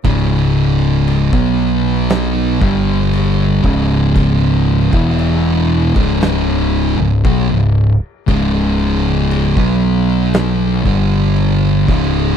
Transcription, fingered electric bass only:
X:1
M:4/4
L:1/16
Q:1/4=58
K:C#m
V:1 name="Fingered electric bass" clef=bass
C,,,4- C,,, B,,,4- B,,, =G,,,4 C,,,2- | C,,,3 E,,,4 C,,,4 C,,, B,,, C,,,2 z | C,,,4- C,,, B,,,4- B,,, =G,,,4 C,,,2 |]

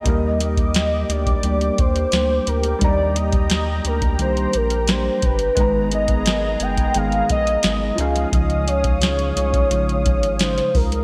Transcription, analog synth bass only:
X:1
M:4/4
L:1/8
Q:1/4=87
K:Eb
V:1 name="Analog synth bass" clef=bass
E,,3 D,, D,, E,, D,, D,, | E,,3 D,, C,, B,,,2 G,,, | A,,,3 G,,, A,,, B,,, A,,, _D,, | _D,,3 C,, B,,, A,,,2 D,, |]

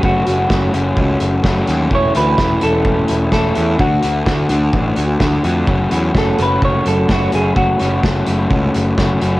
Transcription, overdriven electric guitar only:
X:1
M:4/4
L:1/8
Q:1/4=128
K:F#m
V:1 name="Overdriven electric guitar"
[F,A,CF] [A,CF] [F,A,CF] [A,CF]3 [F,A,CF] [A,CF] | [E,A,CE] [A,CE] [E,A,CE] [A,CE]3 [E,A,CE] [A,CE] | [D,A,DF] [A,DF] [D,A,DF] [A,DF]3 [D,A,DF] [A,DF] | [F,A,CF] [A,CF] [F,A,CF] [A,CF]3 [F,A,CF] [A,CF] |
[F,A,CF] [A,CF] [F,A,CF] [A,CF]3 [F,A,CF] [A,CF] |]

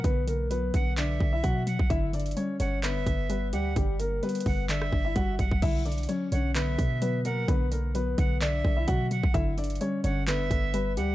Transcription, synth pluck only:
X:1
M:4/4
L:1/8
Q:1/4=129
K:Bm
V:1 name="Synth pluck" clef=bass
[D,F,] D, F, D, D, D, F, F, | D, D, G, D, D, D, G, G, | D, D, G, D, D, D, G, G, | D, D, F, D, D, D, F, F, |
D, D, F, D, D, D, F, F, | D, D, G, D, D, D, G, G, |]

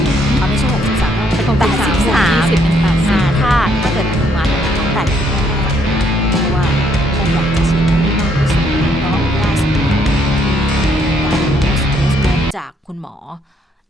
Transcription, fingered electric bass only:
X:1
M:4/4
L:1/16
Q:1/4=96
K:C#m
V:1 name="Fingered electric bass" clef=bass
C,,,4 C,,, A,,,4 C,,, C,,,4 E,,,2- | E,,,3 G,,, C,,, C,,,2 A,,,3 C,,,2 C,,,3 z | C,,,4 C,,, A,,,4 C,,, C,,,4 E,,,2- | E,,,3 G,,, C,,, C,,, E,,, D,,, E,,,2 C,,,2 D,,,2 C,,, G,,, |
C,,,4- C,,, D,,,4 C,,, C,,,2 C,,, C,,, E,,,2 |]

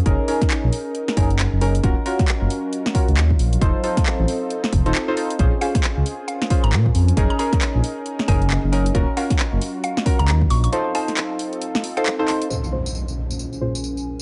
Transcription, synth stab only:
X:1
M:4/4
L:1/16
Q:"Swing 16ths" 1/4=135
K:Bbm
V:1 name="Synth stab"
[DEAB]2 [DEAB]8 [DEAB] z3 [DEAB] z | [DFGB] z [DFGB] z6 z [DFGB] z4 z | [EF=Ac]2 [EFAc]8 z [EFAc] z [EFAc] [EFAc] z | [DFAc] z [DFAc] z6 z [DFAc] z4 z |
[DEAB]2 [DEAB]8 [DEAB] z3 [DEAB] z | [DFGB] z [DFGB] z6 z [DFGB] z4 z | [EF=Ac]2 [EFAc]8 z [EFAc] z [EFAc] [EFAc] z | [B,,DFAc] z [B,,DFAc] z6 z [B,,DFAc] z4 z |]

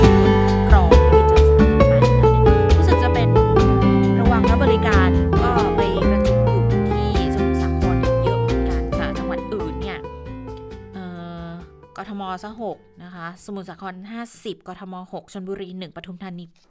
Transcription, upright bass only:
X:1
M:4/4
L:1/8
Q:1/4=135
K:G
V:1 name="Upright bass" clef=bass
G,,,3 D,, D,,2 D,,2 | B,,,3 F,, E,,2 _B,,,2 | A,,,3 E,, E,,2 E,,2 | =F,,,3 C,, _B,,,2 D,,2 |
_E,,3 _B,,, B,,,2 B,,,2 | A,,,3 C,, D,,2 A,,,2 | G,,,3 D,, D,,2 D,,2 | G,,,3 D,, D,,2 D,,2 |]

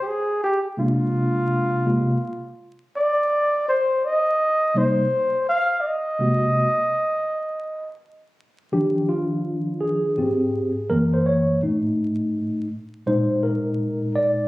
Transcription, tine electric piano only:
X:1
M:4/4
L:1/16
Q:"Swing 16ths" 1/4=83
K:Eb
V:1 name="Tine electric piano"
z4 [C,A,B,D]6 [C,A,B,F]2 z4 | z8 z2 [C,G,B,E]2 z4 | z2 [C,A,B,_G]2 z12 | G2 F4 A6 B c _d2 |
z8 c2 B4 d2 |]
V:2 name="Tine electric piano" clef=bass
z16 | z16 | z16 | [E,F,D]8 [A,,CG]2 z2 [_G,,_F,B,]4 |
[=A,,=A,E]6 z2 [B,,_A,E]8 |]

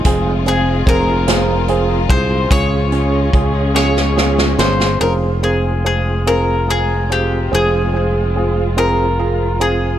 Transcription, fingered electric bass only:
X:1
M:6/8
L:1/8
Q:3/8=48
K:Fm
V:1 name="Fingered electric bass" clef=bass
F,,,2 F,,,3 C,, | D,,2 D,,3 G,,, | F,,,6 | F,,,6 |]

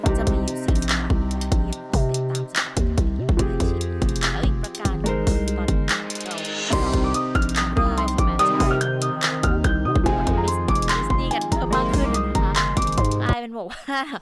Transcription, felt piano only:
X:1
M:4/4
L:1/8
Q:1/4=144
K:Cm
V:1 name="Felt piano"
[C,CEG]8- | [C,CEG]8 | [F,CGA]8 | [A,EBc]8 |
[C,CEG]8- | [C,CEG]8 | [F,CFA]8 | [A,EBc]8 |]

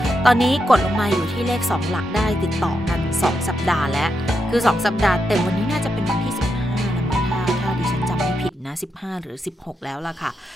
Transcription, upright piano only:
X:1
M:6/8
L:1/16
Q:3/8=57
K:Edor
V:1 name="Upright piano"
e a [^ga] f e a c'6- | c'6 z6 | z2 [_B=B]2 e2 a4 [gb]2- | [gb]2 z2 [_b=b] a b a b a [df]2 |]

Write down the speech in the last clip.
ตอนนี้กดลงมาอยู่ที่เลข 2 หลักได้ติดต่อกัน 2 สัปดาห์แล้ว คือ 2 สัปดาห์เต็มวันนี้น่าจะเป็นวันที่ 15 แล้วมั้งถ้าถ้าดิฉันจำไม่ผิดนะ 15 หรือ 16 แล้วล่ะค่ะ